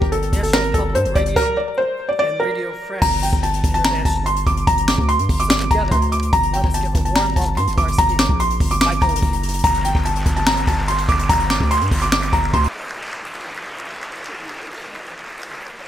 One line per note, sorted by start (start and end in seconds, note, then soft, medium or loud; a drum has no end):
0.00 0.32 G1 loud
0.00 0.11 G4 medium
0.00 kick loud
0.12 0.41 A4 medium
0.12 closed hi-hat medium
0.22 closed hi-hat medium
0.33 0.73 G1 loud
0.33 kick medium
0.33 closed hi-hat medium
0.43 0.53 A4 medium
0.43 closed hi-hat medium
0.53 0.73 A#4 loud
0.53 finger snap medium
0.53 snare loud
0.64 closed hi-hat soft
0.74 0.96 G1 loud
0.74 0.94 A4 medium
0.74 kick medium
0.74 closed hi-hat medium
0.95 1.07 G2 loud
0.95 1.14 C5 medium
0.95 closed hi-hat medium
1.05 1.15 G1 loud
1.05 closed hi-hat medium
1.15 1.35 G1 loud
1.15 1.35 D5 medium
1.15 kick loud
1.15 closed hi-hat medium
1.26 closed hi-hat medium
1.36 1.56 A#4 loud
1.36 kick loud
1.36 crash loud
1.57 1.76 D5 medium
1.78 2.07 C5 medium
2.09 2.18 D5 medium
2.19 2.38 D5 loud
2.40 2.98 A#4 medium
3.02 3.32 G1 loud
3.02 3.21 A#5 loud
3.02 kick loud
3.02 crash loud
3.12 closed hi-hat medium
3.23 3.42 G5 medium
3.23 closed hi-hat medium
3.33 3.63 G1 loud
3.33 kick loud
3.43 3.72 A5 medium
3.43 closed hi-hat medium
3.54 closed hi-hat medium
3.64 4.04 G1 loud
3.64 kick loud
3.64 closed hi-hat medium
3.74 3.84 A5 medium
3.74 closed hi-hat medium
3.85 4.04 A#5 loud
3.85 finger snap loud
3.85 snare loud
3.95 closed hi-hat medium
4.05 4.45 G1 loud
4.05 4.25 A5 medium
4.05 kick loud
4.05 closed hi-hat medium
4.26 4.45 C6 medium
4.26 closed hi-hat medium
4.36 closed hi-hat medium
4.47 4.66 G1 loud
4.47 4.66 D6 medium
4.47 kick loud
4.47 closed hi-hat medium
4.57 closed hi-hat medium
4.67 4.97 G1 loud
4.67 4.87 A#5 loud
4.67 kick loud
4.67 closed hi-hat loud
4.78 closed hi-hat medium
4.88 5.07 D6 medium
4.88 finger snap medium
4.88 snare loud
4.98 5.21 D2 loud
4.98 kick loud
5.09 5.38 C6 medium
5.09 closed hi-hat medium
5.19 5.29 G2 loud
5.19 closed hi-hat medium
5.29 5.69 G1 loud
5.29 kick loud
5.29 open hi-hat medium
5.40 5.49 D6 medium
5.40 closed hi-hat medium
5.50 5.69 D6 medium
5.50 finger snap medium
5.50 snare loud
5.61 closed hi-hat medium
5.71 5.91 G1 loud
5.71 5.90 A#5 medium
5.71 kick loud
5.71 closed hi-hat medium
5.91 6.31 D2 loud
5.91 6.11 C6 medium
5.91 kick medium
5.91 closed hi-hat medium
6.02 closed hi-hat medium
6.12 6.31 D6 medium
6.12 closed hi-hat medium
6.22 closed hi-hat medium
6.33 6.63 G1 loud
6.33 6.52 A#5 loud
6.33 kick loud
6.33 closed hi-hat loud
6.43 closed hi-hat medium
6.54 6.73 G5 medium
6.54 closed hi-hat medium
6.64 6.94 G1 loud
6.64 kick medium
6.74 7.03 A5 medium
6.74 closed hi-hat medium
6.85 closed hi-hat medium
6.95 7.35 G1 loud
6.95 kick loud
6.95 closed hi-hat medium
7.05 7.15 A5 medium
7.05 closed hi-hat medium
7.16 7.35 A#5 loud
7.16 finger snap medium
7.16 snare loud
7.26 closed hi-hat medium
7.36 7.59 G1 loud
7.36 7.56 A5 medium
7.36 kick medium
7.36 closed hi-hat medium
7.57 7.69 G2 loud
7.57 7.76 C6 medium
7.57 closed hi-hat medium
7.67 7.77 G1 loud
7.67 closed hi-hat medium
7.78 7.97 G1 loud
7.78 7.97 D6 medium
7.78 kick loud
7.78 closed hi-hat medium
7.88 closed hi-hat medium
7.98 8.28 G1 loud
7.98 8.18 A#5 loud
7.98 kick loud
7.98 closed hi-hat loud
8.09 closed hi-hat medium
8.19 8.39 D6 medium
8.19 finger snap medium
8.19 snare loud
8.29 8.59 A#1 loud
8.29 kick medium
8.40 8.69 C6 medium
8.40 closed hi-hat medium
8.50 closed hi-hat medium
8.60 9.00 G1 loud
8.60 kick loud
8.60 open hi-hat medium
8.71 8.80 D6 medium
8.71 closed hi-hat medium
8.81 9.01 D6 loud
8.81 finger snap medium
8.81 snare loud
8.91 closed hi-hat medium
9.02 9.22 G1 loud
9.02 9.60 A#5 medium
9.02 kick loud
9.02 closed hi-hat medium
9.09 closed hi-hat medium
9.16 closed hi-hat medium
9.22 9.62 F#1 loud
9.22 kick medium
9.22 closed hi-hat medium
9.33 closed hi-hat medium
9.43 closed hi-hat medium
9.48 closed hi-hat medium
9.54 closed hi-hat medium
9.59 closed hi-hat medium
9.64 9.94 G1 loud
9.64 9.83 A#5 loud
9.64 kick loud
9.64 closed hi-hat loud
9.74 closed hi-hat medium
9.85 10.04 G5 medium
9.85 closed hi-hat medium
9.95 10.25 G1 loud
9.95 kick medium
10.05 10.35 A5 medium
10.05 closed hi-hat medium
10.16 closed hi-hat medium
10.26 10.66 G1 loud
10.26 kick loud
10.26 closed hi-hat medium
10.36 10.46 A5 medium
10.36 closed hi-hat medium
10.47 10.66 A#5 medium
10.47 finger snap medium
10.47 snare loud
10.57 closed hi-hat medium
10.67 11.07 G1 loud
10.67 10.87 A5 medium
10.67 kick loud
10.67 closed hi-hat medium
10.88 11.07 C6 medium
10.88 closed hi-hat medium
10.98 closed hi-hat medium
11.09 11.29 G1 loud
11.09 11.28 D6 medium
11.09 kick loud
11.09 closed hi-hat medium
11.19 closed hi-hat medium
11.29 11.59 G1 loud
11.29 11.49 A#5 loud
11.29 kick loud
11.29 closed hi-hat loud
11.40 closed hi-hat medium
11.50 11.69 D6 medium
11.50 finger snap medium
11.50 snare loud
11.60 11.83 D2 loud
11.60 kick medium
11.71 12.00 C6 medium
11.71 closed hi-hat medium
11.81 11.91 G2 loud
11.81 closed hi-hat medium
11.91 12.31 G1 loud
11.91 kick loud
11.91 open hi-hat medium
12.02 12.11 D6 medium
12.02 closed hi-hat medium
12.12 12.32 D6 medium
12.12 finger snap medium
12.12 snare loud
12.23 closed hi-hat medium
12.33 12.53 G1 loud
12.33 12.52 A#5 medium
12.33 kick loud
12.33 closed hi-hat medium
12.54 12.68 D2 loud
12.54 12.68 C6 medium
12.54 kick medium
12.54 closed hi-hat medium
12.64 closed hi-hat medium